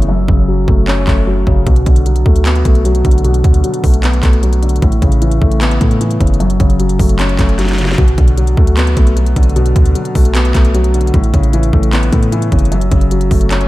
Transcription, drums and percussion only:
0.02 closed hi-hat soft
0.28 kick loud
0.68 kick loud
0.88 clap loud
1.07 kick medium
1.07 clap loud
1.47 kick medium
1.67 kick loud
1.67 closed hi-hat medium
1.76 closed hi-hat medium
1.86 kick loud
1.86 closed hi-hat medium
1.96 closed hi-hat medium
2.06 closed hi-hat medium
2.16 closed hi-hat medium
2.26 kick loud
2.36 closed hi-hat medium
2.45 clap loud
2.45 closed hi-hat medium
2.56 closed hi-hat soft
2.65 kick medium
2.65 closed hi-hat medium
2.75 closed hi-hat medium
2.85 closed hi-hat medium
2.95 closed hi-hat medium
3.05 kick medium
3.05 closed hi-hat medium
3.11 closed hi-hat medium
3.18 closed hi-hat soft
3.24 closed hi-hat medium
3.34 closed hi-hat medium
3.44 kick loud
3.44 closed hi-hat medium
3.54 closed hi-hat medium
3.64 closed hi-hat medium
3.74 closed hi-hat medium
3.84 kick loud
3.84 open hi-hat medium
3.94 closed hi-hat medium
4.03 clap loud
4.03 closed hi-hat medium
4.13 closed hi-hat soft
4.23 kick medium
4.23 clap loud
4.23 closed hi-hat medium
4.33 closed hi-hat medium
4.43 closed hi-hat medium
4.53 closed hi-hat medium
4.63 closed hi-hat medium
4.69 closed hi-hat medium
4.76 closed hi-hat soft
4.82 kick loud
4.82 closed hi-hat medium
4.92 closed hi-hat medium
5.02 kick loud
5.02 closed hi-hat medium
5.12 closed hi-hat medium
5.22 closed hi-hat medium
5.31 closed hi-hat medium
5.42 kick loud
5.52 closed hi-hat medium
5.61 clap loud
5.61 closed hi-hat medium
5.71 closed hi-hat soft
5.81 kick medium
5.81 closed hi-hat medium
5.91 closed hi-hat medium
6.01 closed hi-hat medium
6.11 closed hi-hat medium
6.21 kick medium
6.21 closed hi-hat medium
6.27 closed hi-hat medium
6.34 closed hi-hat soft
6.40 closed hi-hat medium
6.50 closed hi-hat medium
6.60 kick loud
6.60 closed hi-hat medium
6.70 closed hi-hat medium
6.80 closed hi-hat medium
6.89 closed hi-hat medium
6.99 kick loud
6.99 open hi-hat medium
7.09 closed hi-hat medium
7.19 clap loud
7.19 closed hi-hat medium
7.29 closed hi-hat medium
7.39 kick medium
7.39 clap loud
7.39 closed hi-hat loud
7.49 closed hi-hat medium
7.59 snare medium
7.59 closed hi-hat medium
7.65 snare medium
7.65 closed hi-hat medium
7.72 snare medium
7.78 snare medium
7.78 closed hi-hat medium
7.85 snare medium
7.92 snare medium
7.98 kick loud
7.98 closed hi-hat medium
8.08 closed hi-hat medium
8.18 kick loud
8.18 closed hi-hat medium
8.28 closed hi-hat medium
8.38 closed hi-hat medium
8.47 closed hi-hat medium
8.57 kick loud
8.67 closed hi-hat medium
8.77 clap loud
8.77 closed hi-hat medium
8.87 closed hi-hat soft
8.97 kick medium
8.97 closed hi-hat medium
9.07 closed hi-hat medium
9.17 closed hi-hat medium
9.26 closed hi-hat medium
9.36 kick medium
9.36 closed hi-hat medium
9.43 closed hi-hat medium
9.49 closed hi-hat soft
9.56 closed hi-hat medium
9.66 closed hi-hat medium
9.76 kick loud
9.76 closed hi-hat medium
9.85 closed hi-hat medium
9.95 closed hi-hat medium
10.05 closed hi-hat medium
10.15 kick loud
10.15 open hi-hat medium
10.25 closed hi-hat medium
10.35 clap loud
10.35 closed hi-hat medium
10.45 closed hi-hat soft
10.55 kick loud
10.55 clap loud
10.55 closed hi-hat medium
10.65 closed hi-hat medium
10.74 closed hi-hat medium
10.84 closed hi-hat medium
10.94 closed hi-hat medium
11.01 closed hi-hat medium
11.07 closed hi-hat soft
11.14 kick loud
11.14 closed hi-hat medium
11.24 closed hi-hat medium
11.34 kick loud
11.34 closed hi-hat medium
11.43 closed hi-hat medium
11.53 closed hi-hat medium
11.63 closed hi-hat medium
11.73 kick medium
11.83 closed hi-hat medium
11.93 clap loud
11.93 closed hi-hat medium
12.03 closed hi-hat medium
12.12 kick medium
12.12 closed hi-hat medium
12.23 closed hi-hat medium
12.32 closed hi-hat medium
12.42 closed hi-hat medium
12.52 kick medium
12.52 closed hi-hat medium
12.59 closed hi-hat medium
12.65 closed hi-hat soft
12.72 closed hi-hat medium
12.81 closed hi-hat medium
12.91 kick loud
12.91 closed hi-hat medium
13.01 closed hi-hat medium
13.11 closed hi-hat medium
13.21 closed hi-hat medium
13.31 kick loud
13.31 open hi-hat medium
13.41 closed hi-hat medium
13.51 clap loud
13.51 closed hi-hat medium
13.61 closed hi-hat soft

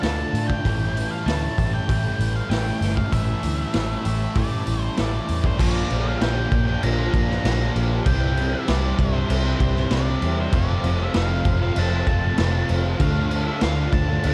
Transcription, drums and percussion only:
0.03 snare loud
0.03 open hi-hat medium
0.35 open hi-hat medium
0.50 kick medium
0.65 kick loud
0.65 open hi-hat medium
0.97 open hi-hat medium
1.28 snare loud
1.28 open hi-hat medium
1.58 kick medium
1.58 open hi-hat medium
1.89 kick loud
1.89 open hi-hat medium
2.20 open hi-hat medium
2.51 snare loud
2.51 open hi-hat medium
2.82 snare soft
2.82 open hi-hat medium
2.97 kick medium
3.12 kick medium
3.12 open hi-hat medium
3.43 open hi-hat medium
3.74 snare loud
3.74 open hi-hat medium
4.05 open hi-hat medium
4.35 kick loud
4.35 open hi-hat medium
4.67 open hi-hat medium
4.97 snare loud
4.97 open hi-hat medium
5.28 open hi-hat medium
5.44 kick medium
5.59 kick loud
5.59 crash loud
5.59 crash medium
5.90 crash medium
6.21 snare loud
6.21 crash medium
6.52 kick medium
6.52 crash medium
6.83 crash medium
7.14 kick loud
7.14 crash medium
7.30 snare soft
7.45 snare loud
7.45 crash medium
7.76 crash medium
8.06 kick loud
8.06 crash medium
8.37 crash medium
8.68 snare loud
8.68 crash medium
8.99 kick medium
8.99 crash medium
9.30 crash medium
9.60 kick medium
9.60 crash medium
9.76 snare soft
9.91 snare loud
9.91 crash medium
10.22 crash medium
10.53 kick loud
10.53 crash medium
10.84 crash medium
11.14 snare loud
11.14 crash medium
11.45 kick medium
11.45 crash medium
11.76 crash medium
12.07 kick medium
12.07 crash medium
12.38 snare loud
12.38 crash medium
12.69 crash medium
13.00 kick loud
13.00 crash medium
13.31 crash medium
13.61 snare loud
13.61 crash medium
13.92 kick medium
13.92 crash medium
14.24 crash medium

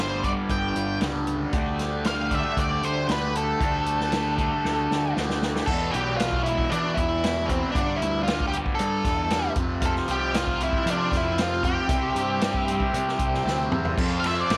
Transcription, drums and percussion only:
0.23 kick medium
0.23 closed hi-hat medium
0.49 kick medium
0.49 closed hi-hat medium
0.76 closed hi-hat medium
1.01 snare loud
1.01 closed hi-hat medium
1.27 closed hi-hat medium
1.53 kick loud
1.53 closed hi-hat medium
1.79 snare soft
1.79 closed hi-hat medium
2.04 snare loud
2.04 closed hi-hat medium
2.31 kick medium
2.31 closed hi-hat medium
2.57 kick medium
2.57 closed hi-hat medium
2.83 closed hi-hat medium
3.09 snare loud
3.09 closed hi-hat medium
3.35 closed hi-hat medium
3.61 kick loud
3.61 closed hi-hat medium
3.86 closed hi-hat medium
4.00 snare soft
4.12 snare loud
4.12 closed hi-hat medium
4.38 kick medium
4.38 closed hi-hat medium
4.65 snare medium
4.91 snare medium
5.17 snare medium
5.30 snare medium
5.42 snare medium
5.56 snare medium
5.67 kick loud
5.67 crash loud
5.94 closed hi-hat medium
6.19 snare loud
6.19 closed hi-hat medium
6.32 kick medium
6.46 closed hi-hat medium
6.58 kick medium
6.71 closed hi-hat medium
6.97 kick medium
6.97 closed hi-hat medium
7.24 snare loud
7.24 closed hi-hat medium
7.49 kick medium
7.49 closed hi-hat medium
7.75 kick loud
7.75 closed hi-hat medium
8.02 closed hi-hat medium
8.27 snare loud
8.27 closed hi-hat medium
8.40 kick medium
8.53 closed hi-hat medium
8.66 kick medium
8.79 closed hi-hat medium
9.05 kick medium
9.05 snare soft
9.05 closed hi-hat medium
9.30 snare loud
9.30 closed hi-hat medium
9.56 kick medium
9.56 closed hi-hat medium
9.82 kick loud
9.82 closed hi-hat medium
9.96 snare soft
10.08 closed hi-hat medium
10.34 snare loud
10.34 closed hi-hat loud
10.47 kick medium
10.60 closed hi-hat medium
10.73 kick medium
10.87 closed hi-hat loud
11.12 kick medium
11.12 snare soft
11.12 closed hi-hat medium
11.38 snare loud
11.38 closed hi-hat medium
11.63 kick medium
11.63 closed hi-hat medium
11.89 kick loud
11.89 closed hi-hat loud
12.16 closed hi-hat medium
12.41 snare loud
12.41 closed hi-hat medium
12.54 kick medium
12.68 closed hi-hat medium
12.80 kick medium
12.94 closed hi-hat medium
13.08 snare soft
13.19 kick medium
13.19 closed hi-hat medium
13.34 snare soft
13.47 snare medium
13.72 mid tom medium
13.85 floor tom medium
13.98 kick loud
13.98 crash loud
14.24 snare soft
14.24 ride medium
14.50 snare loud
14.50 ride loud

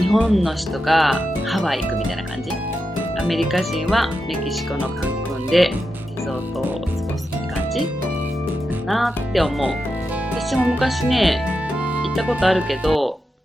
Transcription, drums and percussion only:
0.20 high bongo soft
0.20 low bongo medium
0.20 high conga medium
0.20 short guiro medium
0.20 claves medium
0.43 high bongo soft
0.43 high conga medium
0.43 short guiro medium
0.66 high bongo medium
0.66 high conga soft
0.66 long guiro medium
0.89 high bongo soft
0.89 high conga soft
0.89 claves medium
1.12 high bongo medium
1.12 high conga medium
1.12 short guiro medium
1.35 short guiro medium
1.58 high bongo medium
1.58 high conga soft
1.58 long guiro medium
1.81 high bongo soft
1.81 high conga soft
1.81 claves medium
2.04 high bongo soft
2.04 low bongo medium
2.04 high conga medium
2.04 short guiro medium
2.27 high bongo soft
2.27 short guiro medium
2.50 high bongo medium
2.50 high conga soft
2.50 long guiro medium
2.50 claves medium
2.73 high bongo soft
2.73 high conga soft
2.96 high bongo medium
2.96 high conga medium
2.96 short guiro medium
3.19 short guiro medium
3.42 high bongo medium
3.42 high conga soft
3.42 low conga medium
3.42 long guiro medium
3.42 claves medium
3.65 high bongo soft
3.88 high bongo soft
3.88 low bongo medium
3.88 high conga medium
3.88 short guiro medium
3.88 claves medium
4.11 high bongo soft
4.11 high conga medium
4.11 short guiro medium
4.34 high bongo medium
4.34 high conga soft
4.34 long guiro medium
4.57 high bongo soft
4.57 high conga soft
4.57 claves medium
4.80 high bongo medium
4.80 high conga loud
4.80 short guiro medium
5.03 high conga soft
5.03 short guiro medium
5.25 high bongo medium
5.25 high conga soft
5.25 long guiro medium
5.48 high bongo soft
5.48 high conga soft
5.48 claves medium
5.72 high bongo soft
5.72 low bongo medium
5.72 high conga medium
5.72 short guiro medium
5.95 high bongo soft
5.95 short guiro medium
6.17 high bongo medium
6.17 high conga soft
6.17 long guiro medium
6.17 claves medium
6.41 high bongo soft
6.41 high conga soft
6.63 high bongo medium
6.63 high conga medium
6.63 short guiro medium
6.87 high conga soft
6.87 short guiro medium
7.09 high bongo medium
7.09 high conga soft
7.09 low conga medium
7.09 long guiro medium
7.09 claves medium
7.32 high bongo soft
7.32 high conga soft
7.32 low conga medium
7.55 high bongo soft
7.55 low bongo medium
7.55 high conga medium
7.55 short guiro medium
7.55 claves medium
7.79 high bongo soft
7.79 high conga medium
7.79 short guiro medium
8.01 high bongo medium
8.01 high conga soft
8.01 long guiro medium
8.25 high bongo soft
8.25 high conga soft
8.25 claves medium
8.47 high bongo medium
8.47 high conga medium
8.47 short guiro medium
8.71 high conga soft
8.71 short guiro medium
8.93 high bongo medium
8.93 high conga soft
8.93 long guiro medium
9.17 high bongo loud
9.17 high conga soft
9.17 claves medium
9.40 low bongo medium
9.40 high conga medium
9.40 short guiro medium
9.62 low bongo medium
9.62 high conga medium
9.62 short guiro medium
9.85 high bongo medium
9.85 long guiro medium
10.09 high bongo soft
10.09 high conga soft
10.31 high bongo medium
10.31 high conga medium
10.31 short guiro medium
10.54 short guiro medium
10.78 high bongo medium
10.78 high conga soft
10.78 low conga medium
10.78 long guiro medium
11.00 high bongo soft
11.00 high conga soft
11.00 low conga medium
11.24 high bongo soft
11.24 low bongo medium
11.24 high conga medium
11.24 short guiro medium
11.46 high bongo soft
11.46 high conga medium
11.46 short guiro medium
11.69 high bongo medium
11.69 high conga soft
11.69 long guiro medium
11.92 high bongo soft
11.92 high conga soft
12.15 high bongo medium
12.15 high conga medium
12.15 short guiro medium
12.38 high conga soft
12.38 short guiro medium
12.61 high bongo medium
12.61 high conga soft
12.61 long guiro medium
12.84 high bongo soft
12.84 high conga soft

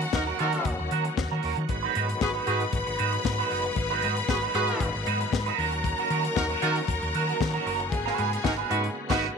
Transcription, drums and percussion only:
0.01 closed hi-hat medium
0.13 kick loud
0.13 snare loud
0.39 closed hi-hat medium
0.53 closed hi-hat medium
0.65 kick loud
0.65 closed hi-hat medium
0.91 closed hi-hat medium
1.05 closed hi-hat soft
1.17 kick loud
1.17 snare loud
1.43 open hi-hat medium
1.57 closed hi-hat soft
1.69 kick loud
1.69 closed hi-hat medium
1.95 closed hi-hat medium
2.09 closed hi-hat medium
2.21 kick loud
2.21 snare loud
2.47 closed hi-hat medium
2.60 closed hi-hat soft
2.73 kick loud
2.73 closed hi-hat medium
2.87 closed hi-hat soft
2.99 closed hi-hat medium
3.13 closed hi-hat soft
3.25 kick loud
3.25 snare loud
3.51 open hi-hat medium
3.64 closed hi-hat soft
3.76 kick loud
3.76 closed hi-hat medium
4.02 closed hi-hat medium
4.17 closed hi-hat medium
4.29 kick loud
4.29 snare loud
4.42 closed hi-hat soft
4.55 closed hi-hat medium
4.68 closed hi-hat soft
4.80 kick loud
4.80 closed hi-hat loud
5.06 closed hi-hat medium
5.21 closed hi-hat soft
5.33 kick loud
5.33 snare loud
5.46 closed hi-hat soft
5.59 open hi-hat medium
5.72 closed hi-hat soft
5.84 kick loud
5.84 closed hi-hat medium
5.98 closed hi-hat soft
6.10 closed hi-hat medium
6.25 closed hi-hat medium
6.37 kick loud
6.37 snare loud
6.50 closed hi-hat soft
6.62 closed hi-hat medium
6.75 closed hi-hat medium
6.88 kick loud
6.88 closed hi-hat medium
7.02 closed hi-hat soft
7.14 closed hi-hat medium
7.29 closed hi-hat soft
7.41 kick loud
7.41 snare loud
7.67 open hi-hat medium
7.80 closed hi-hat soft
7.92 kick loud
7.92 closed hi-hat medium
8.07 snare soft
8.18 closed hi-hat medium
8.33 closed hi-hat medium
8.45 kick loud
8.45 snare loud
8.71 closed hi-hat medium
8.84 closed hi-hat medium
9.10 kick loud
9.10 snare loud
9.10 crash loud

